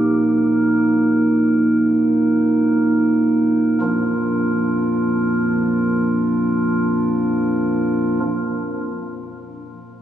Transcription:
Already playing: A#1 A#2 A#3 D#4 A#4
3.81 A#1 F2 F3 A#3 D4 F4 A#4

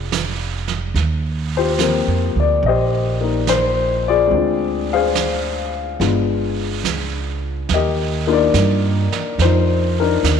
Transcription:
Already playing: F1 G#3 C4 D4 F4 G#4 D5 G5
0.12 snare, hi-hat pedal
0.68 snare
0.94 D#2, brush sweep, snare
1.57 F4 G4 C5
1.79 F3 A#3 C4 F4, snare, hi-hat pedal
2.07 F2
2.35 D2
2.40 D5
2.63 A#1 D#5, brush sweep
2.68 G4 C5
3.21 A#3 D#4
3.47 C5, snare, hi-hat pedal
4.08 F4 G#4 D5
4.27 D2 G#3 C4
4.32 D4, brush sweep
4.38 F4
4.93 G#4 C5 F5
5.15 snare, hi-hat pedal
6.00 G1 G#3 B3 D4 F4, brush sweep, snare
6.84 C#2, snare, hi-hat pedal
7.69 D#2, brush sweep, snare
7.74 G4 A#4 D#5
8.27 A#3 D4 D#4 F4
8.32 F4 A#4 D5
8.54 G2, snare, hi-hat pedal
9.12 muted upright bass stroke, snare
9.39 F2 C5, brush sweep, snare
9.44 D#4 F4
10.00 D4 D#4 A#4
10.23 D#2, snare, hi-hat pedal

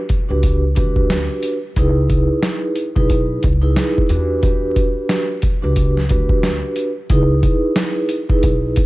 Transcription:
0.09 kick, closed hi-hat
0.29 C#2 D4 F#4 G4 B4
0.43 kick, closed hi-hat
0.75 D2 D4 F#4 G4 B4, kick, closed hi-hat
0.96 kick
1.10 snare, closed hi-hat
1.43 closed hi-hat
1.76 C#2 D#4 E4 G#4 B4, kick, closed hi-hat
2.10 kick, closed hi-hat
2.43 snare, closed hi-hat
2.76 closed hi-hat
2.96 B1 D#4 E4 G#4 B4, kick
3.10 kick, closed hi-hat
3.43 C#2, kick, closed hi-hat
3.62 D#4 E4 G#4 B4
3.76 snare, closed hi-hat
3.98 kick
4.09 E2 D4 F#4 G4 B4, closed hi-hat
4.42 D4 F#4 G4 B4, kick, closed hi-hat
4.76 kick, closed hi-hat
5.09 snare, closed hi-hat
5.42 kick, closed hi-hat
5.62 C#2 D4 F#4 G4 B4
5.76 kick, closed hi-hat
5.97 snare
6.09 D2 D4 F#4 G4 B4, kick, closed hi-hat
6.29 kick
6.43 snare, closed hi-hat
6.76 closed hi-hat
7.10 C#2 D#4 E4 G#4 B4, kick, closed hi-hat
7.43 kick, closed hi-hat
7.76 snare, closed hi-hat
8.09 closed hi-hat
8.29 D#4 E4 G#4 B4, kick
8.43 B1, kick, closed hi-hat
8.76 kick, closed hi-hat

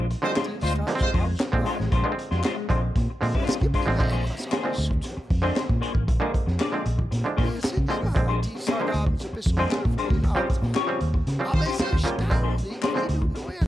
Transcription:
Already playing: A#1
0.10 muted clean electric guitar stroke, closed hi-hat
0.22 D3 F3 G#3 C4 D4 F4 C5, snare
0.35 G#3 D4 F4 C5, snare, clap, closed hi-hat
0.48 muted clean electric guitar stroke
0.61 D2 G#3 D4 F4 C5, closed hi-hat
0.75 muted clean electric guitar stroke
0.87 D3 F3 G#3 A#3, muted clean electric guitar stroke, snare, closed hi-hat
0.95 C4
1.01 G#3 F4 C5, muted fingered electric bass stroke, kick
1.13 F2 G#3 D4 F4 C5, kick, open hi-hat
1.26 muted clean electric guitar stroke
1.40 snare, clap, closed hi-hat
1.52 A#2 D3 F3 G#3 C4, muted clean electric guitar stroke, kick
1.65 G#3 D4 F4 C5, closed hi-hat
1.79 A1, muted clean electric guitar stroke, snare
1.91 A#1 G#3 D4 F4 C5, kick, closed hi-hat
2.04 D3 F3 G#3 B3
2.12 C4
2.18 muted clean electric guitar stroke, closed hi-hat
2.31 F2 G#3 D4 F4 C5, snare
2.44 G#3 D4 F4 C5, snare, clap, closed hi-hat
2.58 muted clean electric guitar stroke
2.69 A#1 D3 F3 G#3 C4 D4 F4 C5, kick, closed hi-hat
2.84 muted clean electric guitar stroke
2.96 A#2, muted clean electric guitar stroke, kick, snare, closed hi-hat
3.10 muted clean electric guitar stroke
3.21 A#2 D3 F3 G#3 C4, open hi-hat
3.35 G#3 D4 F4 C5, kick
3.48 muted fingered electric bass stroke, snare, clap, closed hi-hat
3.61 C#3, muted clean electric guitar stroke, kick
3.74 G#3 D4 F4 C5, kick, closed hi-hat
3.86 A1 D3 F3 G#3 C4, muted clean electric guitar stroke, snare
3.99 A#1 D3 F3 G#3 C4, muted clean electric guitar stroke, kick, crash
4.12 A#3 D4 G#4 C5
4.25 muted clean electric guitar stroke, closed hi-hat
4.38 muted clean electric guitar stroke, snare
4.51 A#3 D4 G#4 C5, snare, clap, closed hi-hat
4.64 D3 F3 G#3 C4
4.77 D2, muted clean electric guitar stroke, closed hi-hat
4.90 muted clean electric guitar stroke, kick
5.03 muted clean electric guitar stroke, snare, closed hi-hat
5.17 muted clean electric guitar stroke, muted fingered electric bass stroke
5.30 F2, kick, open hi-hat
5.42 D3 F3 G#3 A#3 C4 D4 G#4 C5
5.56 snare, clap, closed hi-hat
5.69 A#2, muted clean electric guitar stroke, kick
5.81 A#3 D4 G#4 C5, closed hi-hat
5.94 A1, muted clean electric guitar stroke, kick
6.07 A#1, muted clean electric guitar stroke, kick, closed hi-hat
6.20 D3 F3 G#3 A#3 D4 G#4 C5
6.33 muted clean electric guitar stroke, kick, closed hi-hat
6.46 F2, muted clean electric guitar stroke, snare
6.59 A#3 D4 G#4 D5, snare, clap, closed hi-hat
6.72 D3 F3 G#3 C4
6.86 A#1, muted clean electric guitar stroke, closed hi-hat
6.98 muted clean electric guitar stroke, kick
7.11 A#2, muted clean electric guitar stroke, snare, closed hi-hat
7.24 D3 F3 G#3 D4, muted clean electric guitar stroke
7.37 A#2 A#3 D4 G#4 C5, kick, open hi-hat
7.50 muted clean electric guitar stroke
7.63 muted clean electric guitar stroke, muted fingered electric bass stroke, snare, clap, closed hi-hat
7.77 C#3, kick
7.88 D3 F3 G#3 A#3 C4 D4 G#4 C5, closed hi-hat
8.02 A1, muted clean electric guitar stroke
8.15 A#1 D3 F3 G#3 C4, muted clean electric guitar stroke, kick, closed hi-hat
8.28 A#3 D4 G#4 C5
8.43 closed hi-hat
8.55 muted clean electric guitar stroke, snare
8.67 A#3 D4 G#4 C5, snare, clap, closed hi-hat
8.80 D3 F3 G#3 A#3
8.88 C4
8.94 D2, muted clean electric guitar stroke, closed hi-hat
9.06 muted clean electric guitar stroke, kick
9.20 muted clean electric guitar stroke, snare, closed hi-hat
9.33 muted fingered electric bass stroke, muted clean electric guitar stroke
9.46 F2, kick, open hi-hat
9.57 D3 F3 G#3 A#3 C4 D4 G#4 C5
9.71 snare, clap, closed hi-hat
9.85 A#2, muted clean electric guitar stroke, kick
9.98 A#3 D4 G#4 C5, closed hi-hat
10.10 D2, muted clean electric guitar stroke, kick, snare
10.24 D#2, muted clean electric guitar stroke, kick, closed hi-hat
10.35 C#3 F3 G3 C4 C#4 F4 G4 C5
10.50 muted clean electric guitar stroke, kick, closed hi-hat
10.62 A#2, muted clean electric guitar stroke, snare
10.75 C#4 F4 G4 C#5, snare, clap, closed hi-hat
10.87 C#3 F3 G3 C4
11.01 D#2, muted clean electric guitar stroke, closed hi-hat
11.14 muted clean electric guitar stroke, kick
11.27 C#3, muted clean electric guitar stroke, snare, closed hi-hat
11.39 C#3 F3 G3 C4, muted clean electric guitar stroke
11.53 D#3 G3 F4 C5, kick, open hi-hat
11.66 C#4 F4 G4 C5
11.79 G3 F4 C5, muted clean electric guitar stroke, muted fingered electric bass stroke, snare, clap, closed hi-hat
11.93 D#2, kick
12.04 C#3 F3 G3 A#3 C#4 F4 G4 C5, closed hi-hat
12.17 A1, muted clean electric guitar stroke, snare
12.30 A#1 D3 F3 G#3 C4, muted clean electric guitar stroke, kick, closed hi-hat
12.43 A#3 D4 G#4 C5
12.57 muted clean electric guitar stroke, closed hi-hat
12.70 muted clean electric guitar stroke, snare
12.82 A#3 D4 G#4 C5, snare, clap, closed hi-hat
12.95 D3 F3 G#3 C4
13.09 D2, muted clean electric guitar stroke, closed hi-hat
13.22 muted clean electric guitar stroke, kick
13.34 muted clean electric guitar stroke, snare, closed hi-hat
13.47 muted clean electric guitar stroke, muted fingered electric bass stroke
13.61 F2, kick, open hi-hat

